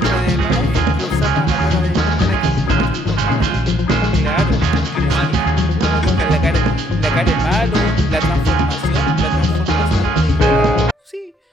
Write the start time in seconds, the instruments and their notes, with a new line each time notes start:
Already playing: clean electric guitar F3
0.01 fingered electric bass A#1, tonewheel organ D#3 G#3 C#4 F4, clean electric guitar F3 C4 C#4, snare, closed hi-hat, high conga, shekere
0.16 muted clean electric guitar stroke, shekere
0.27 fingered electric bass C#2, clean electric guitar F3, kick, closed hi-hat, high conga, shekere
0.39 clean electric guitar C4 C#4 G#4, kick, shekere
0.50 fingered electric bass A#1, tonewheel organ D#3 G#3 C#4 F4, clean electric guitar D#3, closed hi-hat, high conga, low conga, shekere
0.63 clean electric guitar C#3, kick, shekere
0.75 fingered electric bass D#2, clean electric guitar D#3 F#3 F4 G#4, muted clean electric guitar stroke, kick, closed hi-hat, shekere
0.87 clean electric guitar C#3, high conga, shekere
0.99 snare, closed hi-hat, shekere
1.10 fingered electric bass C#2, tonewheel organ D#3 G#3 C#4 F4, clean electric guitar F3, shekere
1.22 clean electric guitar F#3 C#4 F4 G#4, closed hi-hat, shekere
1.35 clean electric guitar C#3, fingered electric bass D#3, shekere
1.47 clean electric guitar F#3 C#4 F4 G#4, kick, open hi-hat, high conga, low conga, shekere
1.58 fingered electric bass D#2, tonewheel organ D#3 G#3 C#4 F4, shekere
1.71 clean electric guitar F3, closed hi-hat, shekere
1.84 clean electric guitar F3, shekere
1.94 fingered electric bass D#2, clean electric guitar F#3 C#4 F4 G#4, snare, closed hi-hat, high conga, shekere
2.06 clean electric guitar G#3, snare, shekere
2.19 fingered electric bass F#2, tonewheel organ D#3 G#3 C#4 D#4, clean electric guitar F3, kick, snare, closed hi-hat, high conga, shekere
2.32 clean electric guitar C#4 F4 G#4, kick, shekere
2.43 fingered electric bass C2, clean electric guitar D#3, open hi-hat, low conga, shekere
2.57 clean electric guitar C#3, kick, closed hi-hat, shekere
2.67 fingered electric bass A#1, tonewheel organ D#3 G#3 C#4 F4, clean electric guitar D#3 G#3 C#4 F4 C5, kick, closed hi-hat, low conga, shekere
2.80 clean electric guitar C#3, high conga, shekere
2.94 closed hi-hat, shekere
3.05 fingered electric bass G#1, clean electric guitar F3, snare, shekere
3.17 clean electric guitar G#3 C#4 F4 C5, closed hi-hat, shekere
3.27 fingered electric bass A#2, clean electric guitar C#3, tonewheel organ D#3 G#3 C#4 F4, shekere
3.40 clean electric guitar G#3 F4 C5, muted clean electric guitar stroke, kick, closed hi-hat, high conga, low conga, shekere
3.54 fingered electric bass A#1, closed hi-hat, shekere
3.66 clean electric guitar F3, closed hi-hat, shekere
3.79 clean electric guitar F3, shekere
3.87 fingered electric bass A#1, tonewheel organ D#3 G#3 C#4 F4, clean electric guitar G#3 C#4 F4 C5, snare, closed hi-hat, high conga, low conga, shekere
4.02 clean electric guitar G#3, snare, shekere
4.13 fingered electric bass C#2, clean electric guitar F3, kick, closed hi-hat, high conga, shekere
4.26 clean electric guitar C#4 F4 C5, kick, shekere
4.37 fingered electric bass A#1, tonewheel organ D#3 G#3 C#4 F4, clean electric guitar D#3, closed hi-hat, low conga, shekere
4.50 clean electric guitar C#3, kick, snare, high conga, shekere
4.61 fingered electric bass D#2, clean electric guitar F#3 C#4 F4 G#4, muted clean electric guitar stroke, kick, closed hi-hat, shekere
4.73 clean electric guitar C#3, snare, high conga, shekere
4.85 closed hi-hat, shekere
4.95 fingered electric bass C#2, tonewheel organ D#3 G#3 C#4 F4, clean electric guitar F3
4.99 shekere
5.10 clean electric guitar F#3 C#4 F4 G#4, snare, closed hi-hat, shekere
5.21 clean electric guitar C#3, fingered electric bass D#3, shekere
5.33 clean electric guitar F#3 C#4 F4 G#4, kick, closed hi-hat, high conga, low conga, shekere
5.44 fingered electric bass D#2, tonewheel organ D#3 G#3 C#4 F4, shekere
5.57 clean electric guitar F#3, closed hi-hat, shekere
5.69 clean electric guitar F3, shekere
5.81 fingered electric bass D#2, clean electric guitar F#3 C#4 F4 G#4, tonewheel organ G#5, snare, closed hi-hat, high conga, shekere
5.94 clean electric guitar G#3, shekere
6.03 fingered electric bass F#2, tonewheel organ D#3 G#3 C#4 F#4 C#5, clean electric guitar F3, kick, closed hi-hat, high conga
6.07 shekere
6.18 clean electric guitar C#4 F4 G#4, kick, shekere
6.29 fingered electric bass D#2, clean electric guitar D#3, closed hi-hat, low conga, shekere
6.42 clean electric guitar C#3, kick, closed hi-hat, high conga, shekere
6.50 fingered electric bass A#1, tonewheel organ D#3 G#3 C#4 F4, clean electric guitar F3
6.55 clean electric guitar D#3 C4 G#4, muted clean electric guitar stroke, kick, closed hi-hat, shekere
6.66 clean electric guitar C#3, high conga, shekere
6.78 closed hi-hat, shekere
6.89 fingered electric bass G#1, clean electric guitar F3, shekere
7.03 clean electric guitar F3 C4 C#4 G#4, closed hi-hat, shekere
7.10 fingered electric bass A#2, tonewheel organ D#3 G#3 C#4 F4
7.15 clean electric guitar C#3, shekere
7.27 clean electric guitar F3 C4 C#4 G#4, kick, closed hi-hat, high conga, low conga, shekere
7.37 fingered electric bass A#1, closed hi-hat, shekere
7.51 clean electric guitar F3, closed hi-hat, shekere
7.62 clean electric guitar F3, shekere
7.73 fingered electric bass A#1, tonewheel organ D#3 G#3 C#4 F4, clean electric guitar F3 C4 C#4 G#4, snare, closed hi-hat, high conga, low conga, shekere
7.85 clean electric guitar G#3, shekere
7.97 fingered electric bass C#2, clean electric guitar F3, kick, closed hi-hat, high conga, shekere
8.11 clean electric guitar C4 C#4, muted clean electric guitar stroke, kick, snare, shekere
8.21 fingered electric bass A#1, tonewheel organ D#3 G#3 C#4 F4, clean electric guitar D#3, closed hi-hat, low conga, shekere
8.34 clean electric guitar C#3, kick, shekere
8.45 fingered electric bass D#2, clean electric guitar D#3 F#3 C#4 F4 G#4, kick, closed hi-hat, shekere
8.59 clean electric guitar C#3, high conga, shekere
8.71 snare, closed hi-hat, shekere
8.83 fingered electric bass C#2, tonewheel organ D#3 G#3 C#4 F4, clean electric guitar F3, shekere
8.94 clean electric guitar F#3 C#4 F4 G#4, closed hi-hat, shekere
9.06 clean electric guitar C#3, fingered electric bass D#3, high conga, shekere
9.18 clean electric guitar F#3 G#4, tonewheel organ C#5, kick, open hi-hat, high conga, low conga, shekere
9.31 fingered electric bass D#2, tonewheel organ D#3 G#3 C#4 F4, shekere
9.42 clean electric guitar F3, tonewheel organ D#5, closed hi-hat, shekere
9.55 clean electric guitar F3, shekere
9.66 fingered electric bass D#2, clean electric guitar F#3 C#4 F4 G#4, tonewheel organ F5, snare, closed hi-hat, high conga, shekere
9.79 clean electric guitar G#3, shekere
9.91 fingered electric bass F#2, tonewheel organ D#3 G#3 C#4 F4 F#5, muted clean electric guitar stroke, kick, snare, closed hi-hat, high conga, shekere
10.04 clean electric guitar C#4 F4 G#4, kick, shekere
10.16 fingered electric bass D#2, clean electric guitar D#3, tonewheel organ G#5, open hi-hat, low conga, shekere
10.29 clean electric guitar C#3, kick, closed hi-hat, shekere
10.40 fingered electric bass A#1, baritone saxophone G#2, trombone C#3, clean electric guitar D#3 G#3 C#4 F4 C5, horn section G#3 G#4, kick, closed hi-hat, shekere
10.51 clean electric guitar C#3
10.64 closed hi-hat, high conga, shekere
10.75 fingered electric bass A#1, clean electric guitar F3, kick, snare, closed hi-hat, shekere
10.88 clean electric guitar G#3